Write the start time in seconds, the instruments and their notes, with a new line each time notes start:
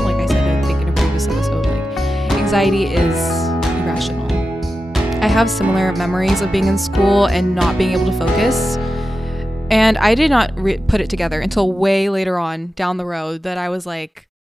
Already playing: upright bass G#1, nylon-string guitar G#4, grand piano B4, steel-string acoustic guitar C#5
0.00 nylon-string guitar G#3 B3 E4
0.28 upright bass C#2, nylon-string guitar C#3 G#3 C#4 D#4 G#4, grand piano D#4 G#4, steel-string acoustic guitar D#5, kick
0.33 grand piano C#5
0.63 steel-string acoustic guitar C#5, tambourine
0.96 nylon-string guitar C#3 G#3 C#4 D#4 G#4, steel-string acoustic guitar B4, kick, clap
1.30 upright bass G#1, nylon-string guitar C#4 D#4 G#4, steel-string acoustic guitar C#5, tambourine
1.64 nylon-string guitar G#3 C#4 D#4 G#4, kick
1.97 upright bass C#2, clean electric guitar F#4, tambourine
2.29 upright bass G#1, nylon-string guitar C#3 G#3 C#4 D#4 G#4, grand piano D#4 G#4 C#5, kick, clap
2.63 upright bass B1, nylon-string guitar C#4 D#4 G#4, tambourine
2.76 clean electric guitar F#4
2.95 nylon-string guitar E2 B2 E3 B3 E4 G#4, upright bass E2, grand piano E4 G#4 B4, kick
3.30 clean electric guitar G#4, tambourine
3.62 nylon-string guitar E2 B2 E3 B3 E4 G#4, kick, clap
3.95 upright bass B1, nylon-string guitar E3 B3 E4 G#4, clap, tambourine
4.29 nylon-string guitar E3 B3 E4 G#4, kick
4.62 upright bass E2, tambourine
4.95 upright bass B1, nylon-string guitar E2 B2 E3 B3 E4 G#4, kick, clap
5.27 upright bass A1, nylon-string guitar C#4 A4, grand piano E4 A4 C#5, kick, tambourine
5.31 nylon-string guitar A3
5.62 nylon-string guitar A2 E3 A3 C#4 A4
5.95 tambourine
6.29 nylon-string guitar A2 E3 A3 C#4 A4, kick, clap
6.61 upright bass E2, nylon-string guitar A3 C#4 A4, tambourine
6.93 upright bass B1, nylon-string guitar F#3 B3 D#4 F#4, grand piano F#4 B4, kick
6.97 grand piano D#5
7.28 upright bass D#2, tambourine
7.60 upright bass A1, nylon-string guitar B2 F#3 B3 D#4 F#4, kick, clap
7.94 upright bass B1, nylon-string guitar B3 D#4 F#4, tambourine
8.24 nylon-string guitar E2 B2 E3, grand piano B3 E4, kick, clap, crash
8.28 upright bass E1, nylon-string guitar G#3 B3 G#4, grand piano G#4 E5